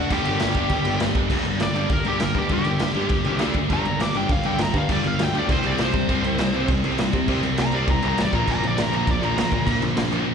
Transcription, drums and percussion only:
0.10 kick loud
0.10 crash medium
0.25 crash medium
0.40 snare loud
0.40 crash loud
0.54 kick medium
0.54 crash medium
0.69 kick loud
0.69 crash medium
0.85 crash medium
1.00 snare loud
1.00 crash medium
1.15 kick medium
1.15 crash medium
1.30 kick loud
1.30 crash loud
1.30 crash medium
1.45 crash medium
1.60 snare loud
1.60 crash medium
1.75 crash medium
1.89 kick loud
1.89 crash medium
2.04 crash medium
2.20 snare loud
2.20 crash medium
2.35 kick medium
2.35 crash medium
2.49 kick loud
2.49 crash medium
2.64 crash medium
2.79 snare loud
2.79 crash medium
2.94 crash medium
3.09 kick loud
3.09 crash medium
3.24 crash medium
3.39 snare loud
3.39 crash medium
3.54 kick medium
3.54 crash medium
3.70 kick medium
3.70 crash medium
3.85 crash medium
4.00 snare loud
4.00 crash medium
4.15 crash medium
4.29 kick loud
4.29 crash medium
4.43 crash medium
4.58 snare loud
4.58 crash medium
4.73 kick medium
4.73 crash medium
4.89 kick loud
4.89 crash medium
5.04 crash medium
5.19 snare loud
5.19 crash medium
5.34 crash medium
5.49 kick loud
5.49 crash medium
5.64 crash medium
5.78 snare loud
5.78 crash medium
5.93 kick medium
5.93 crash medium
6.09 kick loud
6.09 crash medium
6.24 crash medium
6.38 snare loud
6.38 crash medium
6.54 crash medium
6.68 kick loud
6.68 crash medium
6.84 crash medium
6.98 snare loud
6.98 crash medium
7.13 kick medium
7.13 crash medium
7.28 kick loud
7.28 crash medium
7.43 crash medium
7.57 snare loud
7.57 crash medium
7.72 crash medium
7.88 kick loud
7.88 crash medium
8.02 crash medium
8.18 snare loud
8.18 crash medium
8.33 kick medium
8.33 crash medium
8.48 kick loud
8.48 crash medium
8.63 crash medium
8.78 snare loud
8.78 crash medium
8.93 crash medium
9.07 kick loud
9.07 crash medium
9.23 crash medium
9.38 snare loud
9.38 crash medium
9.52 kick medium
9.52 crash medium
9.67 kick loud
9.67 crash medium
9.82 crash medium
9.97 snare loud
9.97 crash loud
10.12 crash medium

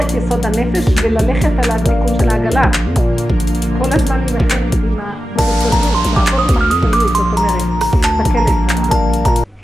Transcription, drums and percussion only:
0.02 closed hi-hat soft
0.09 closed hi-hat medium
0.31 closed hi-hat medium
0.43 closed hi-hat medium
0.54 closed hi-hat medium
0.75 open hi-hat medium
0.87 kick loud
0.97 clap loud
0.97 closed hi-hat medium
1.19 kick loud
1.19 closed hi-hat medium
1.41 kick medium
1.41 closed hi-hat medium
1.63 clap medium
1.63 closed hi-hat medium
1.63 open hi-hat medium
1.71 closed hi-hat medium
1.78 closed hi-hat soft
1.86 kick loud
1.86 closed hi-hat medium
2.08 closed hi-hat medium
2.19 kick medium
2.19 closed hi-hat medium
2.30 closed hi-hat medium
2.52 closed hi-hat medium
2.63 kick loud
2.74 clap loud
2.74 closed hi-hat medium
2.96 kick loud
2.96 closed hi-hat medium
3.18 closed hi-hat medium
3.30 kick medium
3.40 closed hi-hat medium
3.47 closed hi-hat medium
3.55 closed hi-hat soft
3.62 closed hi-hat medium
3.84 closed hi-hat medium
3.92 closed hi-hat medium
3.96 kick medium
3.96 closed hi-hat medium
4.07 closed hi-hat medium
4.28 closed hi-hat medium
4.40 kick loud
4.50 clap loud
4.50 closed hi-hat medium
4.72 kick medium
4.72 closed hi-hat medium
5.39 kick loud
5.39 closed hi-hat medium
5.39 crash loud
5.61 closed hi-hat medium
5.72 kick loud
5.72 closed hi-hat medium
5.83 closed hi-hat medium
6.04 closed hi-hat medium
6.16 kick loud
6.27 clap loud
6.27 closed hi-hat medium
6.49 kick loud
6.49 closed hi-hat medium
6.71 closed hi-hat medium
6.83 kick medium
6.93 cross-stick medium
6.93 closed hi-hat medium
7.00 closed hi-hat medium
7.08 closed hi-hat soft
7.15 closed hi-hat medium
7.37 closed hi-hat medium
7.49 closed hi-hat medium
7.59 closed hi-hat medium
7.81 cross-stick medium
7.81 open hi-hat medium
7.93 kick loud
8.03 clap loud
8.03 closed hi-hat medium
8.25 kick loud
8.25 closed hi-hat medium
8.47 kick loud
8.47 closed hi-hat medium
8.69 clap medium
8.69 closed hi-hat medium
8.69 open hi-hat medium
8.77 closed hi-hat medium
8.84 closed hi-hat soft
8.91 kick loud
8.91 closed hi-hat medium
9.13 closed hi-hat medium
9.25 kick medium
9.25 closed hi-hat medium
9.36 closed hi-hat medium

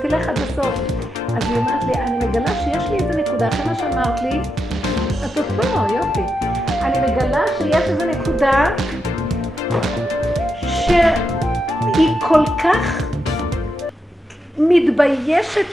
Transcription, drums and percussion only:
0.10 closed hi-hat medium
0.23 closed hi-hat medium
0.36 kick loud
0.36 snare loud
0.36 clap medium
0.36 closed hi-hat medium
0.50 closed hi-hat medium
0.63 closed hi-hat loud
0.76 closed hi-hat medium
0.89 kick loud
0.89 closed hi-hat loud
1.02 closed hi-hat medium
1.16 closed hi-hat medium
1.29 closed hi-hat soft
1.42 kick loud
1.42 snare loud
1.42 clap loud
1.42 closed hi-hat loud
1.55 closed hi-hat medium
1.68 closed hi-hat medium
1.82 closed hi-hat medium
1.94 kick loud
1.94 closed hi-hat medium
2.07 closed hi-hat medium
2.21 closed hi-hat medium
2.34 closed hi-hat medium
2.47 kick loud
2.47 snare loud
2.47 clap medium
2.47 closed hi-hat medium
2.60 closed hi-hat medium
2.74 closed hi-hat medium
2.86 closed hi-hat soft
2.99 kick loud
2.99 closed hi-hat medium
3.13 closed hi-hat medium
3.26 closed hi-hat medium
3.40 closed hi-hat medium
3.52 kick loud
3.52 snare loud
3.52 clap loud
3.52 closed hi-hat loud
3.66 closed hi-hat medium
3.79 closed hi-hat medium
3.92 closed hi-hat medium
4.04 kick loud
4.04 closed hi-hat medium
4.18 closed hi-hat medium
4.31 closed hi-hat medium
4.44 closed hi-hat medium
4.57 kick loud
4.57 snare medium
4.57 closed hi-hat medium
4.71 snare medium
4.71 closed hi-hat medium
4.84 snare loud
4.84 open hi-hat medium
4.97 snare medium
4.97 closed hi-hat soft
5.10 kick loud
5.10 crash medium
5.23 closed hi-hat soft
5.37 closed hi-hat medium
5.50 closed hi-hat soft
5.63 kick loud
5.63 snare loud
5.63 clap loud
5.63 closed hi-hat loud
5.76 closed hi-hat medium
5.89 closed hi-hat medium
6.02 closed hi-hat medium
6.15 kick loud
6.15 closed hi-hat loud
6.28 closed hi-hat medium
6.42 closed hi-hat medium
6.55 closed hi-hat medium
6.68 kick loud
6.68 snare loud
6.68 clap medium
6.68 closed hi-hat medium
6.81 closed hi-hat medium
6.95 closed hi-hat medium
7.08 closed hi-hat medium
7.20 kick loud
7.20 closed hi-hat medium
7.33 closed hi-hat medium
7.47 closed hi-hat medium
7.61 closed hi-hat soft
7.73 kick loud
7.73 snare loud
7.73 clap medium
7.73 closed hi-hat loud
7.87 closed hi-hat medium
8.00 closed hi-hat medium
8.13 closed hi-hat medium
8.25 kick loud
8.25 closed hi-hat loud
8.39 closed hi-hat medium
8.53 closed hi-hat medium
8.65 closed hi-hat medium
8.78 kick loud
8.78 snare loud
8.78 clap medium
8.78 closed hi-hat medium
8.92 closed hi-hat medium
9.05 closed hi-hat medium
9.18 closed hi-hat soft
9.31 kick loud
9.31 closed hi-hat medium
9.44 closed hi-hat medium
9.58 closed hi-hat medium
9.71 closed hi-hat soft
9.83 kick loud
9.83 snare loud
9.83 clap loud
9.83 closed hi-hat loud
9.97 closed hi-hat medium
10.10 closed hi-hat medium
10.23 closed hi-hat medium
10.36 kick loud
10.36 closed hi-hat medium
10.49 closed hi-hat medium
10.63 closed hi-hat medium
10.76 closed hi-hat medium
10.89 kick loud
10.89 snare loud
10.89 clap medium
10.89 closed hi-hat medium
11.02 closed hi-hat medium
11.16 closed hi-hat medium
11.29 closed hi-hat soft
11.42 kick loud
11.42 closed hi-hat medium
11.55 closed hi-hat medium
11.69 closed hi-hat medium
11.82 closed hi-hat soft
11.94 kick loud
11.94 snare loud
11.94 clap loud
11.94 closed hi-hat loud
12.08 closed hi-hat medium
12.21 closed hi-hat medium
12.34 closed hi-hat medium
12.46 kick loud
12.46 closed hi-hat medium
12.60 closed hi-hat medium
12.74 closed hi-hat medium
12.86 closed hi-hat medium
13.00 kick loud
13.00 closed hi-hat medium
13.00 high tom medium
13.13 closed hi-hat medium
13.13 mid tom medium
13.26 mid tom medium
13.26 open hi-hat medium
13.39 closed hi-hat soft
13.39 floor tom medium
13.52 kick loud
13.52 closed hi-hat medium
13.79 closed hi-hat medium

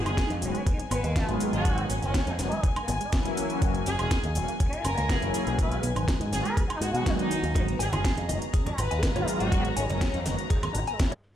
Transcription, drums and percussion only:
0.06 closed hi-hat soft
0.06 high woodblock medium
0.06 shaker soft
0.17 kick loud
0.17 snare loud
0.17 closed hi-hat medium
0.17 shaker soft
0.30 closed hi-hat soft
0.30 shaker soft
0.42 open hi-hat medium
0.42 shaker medium
0.55 closed hi-hat soft
0.55 shaker soft
0.67 kick loud
0.67 closed hi-hat medium
0.67 shaker soft
0.79 closed hi-hat soft
0.79 shaker soft
0.91 open hi-hat loud
0.91 high woodblock medium
0.91 shaker medium
1.04 closed hi-hat soft
1.04 shaker soft
1.16 kick loud
1.16 snare loud
1.16 closed hi-hat medium
1.16 shaker soft
1.29 closed hi-hat soft
1.29 shaker soft
1.40 open hi-hat loud
1.40 shaker medium
1.53 closed hi-hat soft
1.53 shaker soft
1.65 kick loud
1.65 closed hi-hat medium
1.65 shaker soft
1.78 closed hi-hat soft
1.78 shaker soft
1.90 open hi-hat loud
1.90 shaker medium
2.03 closed hi-hat soft
2.03 shaker soft
2.14 kick loud
2.14 snare loud
2.14 closed hi-hat medium
2.14 shaker soft
2.27 closed hi-hat soft
2.27 shaker soft
2.39 snare medium
2.39 open hi-hat medium
2.39 shaker medium
2.52 closed hi-hat soft
2.52 shaker soft
2.63 kick loud
2.63 closed hi-hat medium
2.63 shaker soft
2.76 closed hi-hat soft
2.76 high woodblock medium
2.76 shaker soft
2.88 open hi-hat loud
2.88 shaker medium
3.01 closed hi-hat soft
3.01 shaker soft
3.12 kick loud
3.12 snare loud
3.12 closed hi-hat medium
3.12 shaker soft
3.25 closed hi-hat soft
3.25 shaker soft
3.37 open hi-hat medium
3.37 shaker medium
3.50 closed hi-hat soft
3.50 shaker soft
3.62 kick loud
3.62 closed hi-hat medium
3.62 shaker soft
3.75 closed hi-hat soft
3.75 shaker soft
3.86 open hi-hat loud
3.86 shaker medium
3.99 closed hi-hat soft
3.99 high woodblock medium
3.99 shaker soft
4.11 kick loud
4.11 snare loud
4.11 closed hi-hat medium
4.11 shaker soft
4.24 closed hi-hat soft
4.24 shaker soft
4.35 open hi-hat medium
4.35 shaker medium
4.48 closed hi-hat soft
4.48 shaker soft
4.60 kick loud
4.60 closed hi-hat medium
4.60 shaker soft
4.73 closed hi-hat soft
4.73 shaker soft
4.85 open hi-hat loud
4.85 high woodblock medium
4.85 shaker medium
4.98 closed hi-hat soft
4.98 shaker soft
5.09 kick loud
5.09 snare loud
5.09 closed hi-hat medium
5.09 shaker soft
5.22 closed hi-hat soft
5.22 shaker soft
5.34 open hi-hat medium
5.34 shaker medium
5.47 closed hi-hat soft
5.47 shaker soft
5.59 kick loud
5.59 closed hi-hat medium
5.59 shaker soft
5.72 closed hi-hat soft
5.72 shaker soft
5.83 open hi-hat loud
5.83 shaker medium
5.96 closed hi-hat soft
5.96 high woodblock medium
5.96 shaker soft
6.08 kick loud
6.08 snare loud
6.08 closed hi-hat medium
6.08 shaker soft
6.21 closed hi-hat soft
6.21 shaker soft
6.33 snare medium
6.33 open hi-hat medium
6.33 shaker medium
6.45 closed hi-hat soft
6.45 shaker soft
6.57 kick loud
6.57 closed hi-hat medium
6.57 shaker soft
6.70 closed hi-hat soft
6.70 high woodblock medium
6.70 shaker soft
6.82 open hi-hat loud
6.82 shaker medium
6.95 closed hi-hat soft
6.95 shaker soft
7.06 kick loud
7.06 snare loud
7.06 closed hi-hat medium
7.06 shaker soft
7.19 closed hi-hat soft
7.19 shaker soft
7.31 open hi-hat medium
7.31 shaker medium
7.44 closed hi-hat soft
7.44 shaker soft
7.54 kick loud
7.54 closed hi-hat medium
7.54 high conga medium
7.54 shaker soft
7.68 closed hi-hat soft
7.68 shaker soft
7.80 open hi-hat loud
7.80 shaker medium
7.93 closed hi-hat soft
7.93 muted conga medium
7.93 high conga medium
7.93 high woodblock medium
7.93 shaker soft
8.05 kick loud
8.05 snare loud
8.05 closed hi-hat medium
8.05 shaker soft
8.18 closed hi-hat soft
8.18 shaker soft
8.29 open hi-hat medium
8.29 high conga medium
8.29 shaker medium
8.42 closed hi-hat soft
8.42 shaker soft
8.54 kick loud
8.54 closed hi-hat medium
8.54 shaker soft
8.66 closed hi-hat soft
8.66 muted conga medium
8.66 low conga medium
8.66 shaker soft
8.78 open hi-hat loud
8.78 high conga medium
8.78 high woodblock medium
8.78 shaker medium
8.91 closed hi-hat soft
8.91 shaker soft
9.03 kick loud
9.03 snare loud
9.03 closed hi-hat medium
9.03 shaker soft
9.16 closed hi-hat soft
9.16 high conga medium
9.16 low conga medium
9.16 shaker soft
9.28 open hi-hat loud
9.28 shaker medium
9.40 closed hi-hat soft
9.40 shaker soft
9.52 kick loud
9.52 closed hi-hat medium
9.52 high conga medium
9.52 shaker soft
9.65 closed hi-hat soft
9.65 shaker soft
9.77 open hi-hat loud
9.77 shaker medium
9.90 closed hi-hat soft
9.90 muted conga medium
9.90 high conga medium
9.90 shaker soft
10.01 kick loud
10.01 snare loud
10.01 closed hi-hat medium
10.01 shaker soft
10.14 closed hi-hat soft
10.14 shaker soft
10.26 snare medium
10.26 open hi-hat loud
10.26 high conga medium
10.26 shaker medium
10.38 closed hi-hat soft
10.38 shaker soft
10.50 kick loud
10.50 closed hi-hat medium
10.50 shaker soft
10.63 closed hi-hat soft
10.63 low conga loud
10.63 high woodblock medium
10.63 shaker soft
10.75 open hi-hat loud
10.75 high conga medium
10.75 shaker medium
10.87 closed hi-hat soft
10.87 shaker soft
10.99 kick loud
10.99 snare loud
10.99 closed hi-hat medium
10.99 shaker soft

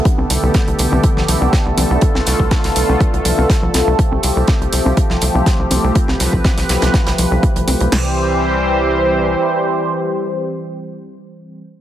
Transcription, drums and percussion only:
0.05 kick loud
0.05 closed hi-hat medium
0.18 high conga medium
0.30 closed hi-hat medium
0.30 open hi-hat loud
0.54 kick loud
0.54 snare loud
0.54 closed hi-hat medium
0.54 high conga medium
0.68 closed hi-hat soft
0.79 closed hi-hat medium
0.79 open hi-hat loud
0.92 high conga medium
1.03 kick loud
1.03 closed hi-hat medium
1.17 snare medium
1.17 low conga medium
1.28 closed hi-hat medium
1.28 open hi-hat loud
1.28 low conga medium
1.41 high conga medium
1.53 kick loud
1.53 snare loud
1.53 closed hi-hat medium
1.78 closed hi-hat medium
1.78 open hi-hat loud
1.78 high conga medium
1.78 low conga medium
2.01 kick loud
2.01 closed hi-hat medium
2.15 snare medium
2.15 high conga medium
2.26 snare soft
2.26 closed hi-hat medium
2.26 open hi-hat loud
2.40 kick medium
2.51 kick loud
2.51 snare loud
2.51 closed hi-hat medium
2.51 high conga medium
2.64 snare soft
2.64 open hi-hat medium
2.76 closed hi-hat medium
2.76 open hi-hat loud
2.89 high conga medium
3.00 kick loud
3.00 closed hi-hat medium
3.14 closed hi-hat soft
3.25 closed hi-hat medium
3.25 open hi-hat loud
3.25 low conga medium
3.38 high conga medium
3.50 kick loud
3.50 snare loud
3.50 closed hi-hat medium
3.63 low conga medium
3.74 snare medium
3.74 closed hi-hat medium
3.74 open hi-hat loud
3.74 high conga medium
3.99 kick loud
3.99 closed hi-hat medium
4.12 high conga medium
4.23 closed hi-hat medium
4.23 open hi-hat loud
4.47 kick loud
4.47 snare loud
4.47 closed hi-hat medium
4.47 high conga medium
4.62 closed hi-hat soft
4.73 closed hi-hat medium
4.73 open hi-hat medium
4.85 high conga medium
4.97 kick loud
4.97 closed hi-hat medium
5.10 snare soft
5.10 low conga medium
5.21 closed hi-hat medium
5.21 open hi-hat medium
5.21 low conga medium
5.35 high conga medium
5.46 kick loud
5.46 snare loud
5.46 closed hi-hat medium
5.71 closed hi-hat medium
5.71 open hi-hat medium
5.71 high conga medium
5.71 low conga medium
5.95 kick loud
5.95 closed hi-hat medium
6.08 snare soft
6.08 high conga medium
6.20 snare soft
6.20 closed hi-hat medium
6.20 open hi-hat loud
6.33 kick medium
6.44 kick loud
6.44 snare loud
6.44 closed hi-hat medium
6.44 high conga medium
6.58 snare soft
6.58 open hi-hat medium
6.69 snare loud
6.69 closed hi-hat medium
6.69 open hi-hat loud
6.82 snare loud
6.82 closed hi-hat medium
6.82 high conga medium
6.94 kick loud
6.94 snare medium
6.94 closed hi-hat medium
7.07 snare medium
7.07 closed hi-hat medium
7.18 closed hi-hat medium
7.18 open hi-hat medium
7.18 low conga medium
7.31 high conga medium
7.43 kick loud
7.43 closed hi-hat medium
7.56 closed hi-hat medium
7.56 low conga medium
7.68 open hi-hat medium
7.68 high conga medium
7.80 closed hi-hat medium
7.92 snare loud
7.92 crash medium

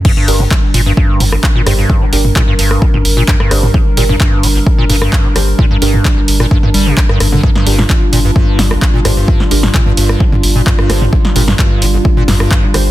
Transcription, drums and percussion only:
0.05 kick loud
0.05 crash loud
0.28 open hi-hat loud
0.40 mid tom medium
0.51 kick loud
0.51 clap loud
0.74 open hi-hat medium
0.97 kick loud
1.20 mid tom medium
1.20 open hi-hat loud
1.32 cross-stick medium
1.43 kick loud
1.43 clap loud
1.67 cross-stick medium
1.67 open hi-hat medium
1.90 kick loud
2.13 open hi-hat loud
2.25 mid tom medium
2.36 kick loud
2.36 clap loud
2.59 open hi-hat medium
2.71 cross-stick medium
2.82 kick loud
2.94 mid tom medium
3.05 open hi-hat loud
3.28 kick loud
3.28 clap loud
3.40 cross-stick medium
3.51 cross-stick medium
3.51 open hi-hat medium
3.63 mid tom medium
3.74 kick loud
3.97 open hi-hat loud
4.09 mid tom medium
4.20 kick loud
4.20 clap loud
4.43 open hi-hat medium
4.67 kick loud
4.90 mid tom medium
4.90 open hi-hat loud
5.02 cross-stick medium
5.13 kick loud
5.13 clap loud
5.36 cross-stick medium
5.36 open hi-hat medium
5.59 kick loud
5.82 open hi-hat loud
5.94 mid tom medium
6.05 kick loud
6.05 clap loud
6.28 open hi-hat loud
6.40 cross-stick medium
6.51 kick loud
6.63 mid tom medium
6.74 open hi-hat loud
6.97 kick loud
6.97 clap loud
7.09 cross-stick medium
7.20 cross-stick medium
7.20 open hi-hat loud
7.32 mid tom medium
7.43 kick loud
7.56 snare soft
7.67 open hi-hat loud
7.79 snare medium
7.79 mid tom medium
7.90 kick loud
7.90 clap loud
8.13 open hi-hat medium
8.36 kick loud
8.59 snare medium
8.59 mid tom medium
8.59 open hi-hat loud
8.71 cross-stick medium
8.82 kick loud
8.82 clap loud
9.05 cross-stick medium
9.05 open hi-hat medium
9.28 kick loud
9.40 snare soft
9.51 open hi-hat loud
9.63 snare medium
9.63 mid tom medium
9.74 kick loud
9.74 clap loud
9.97 open hi-hat medium
10.09 cross-stick medium
10.20 kick loud
10.32 mid tom loud
10.43 open hi-hat loud
10.67 kick loud
10.67 clap loud
10.79 cross-stick medium
10.90 cross-stick medium
10.90 snare soft
10.90 open hi-hat medium
11.02 mid tom loud
11.13 kick loud
11.25 snare soft
11.36 open hi-hat loud
11.48 snare medium
11.48 mid tom medium
11.59 kick loud
11.59 clap loud
11.82 open hi-hat medium
12.05 kick loud
12.28 snare medium
12.28 mid tom medium
12.28 open hi-hat loud
12.40 cross-stick medium
12.51 kick loud
12.51 clap loud
12.74 cross-stick medium
12.74 open hi-hat medium

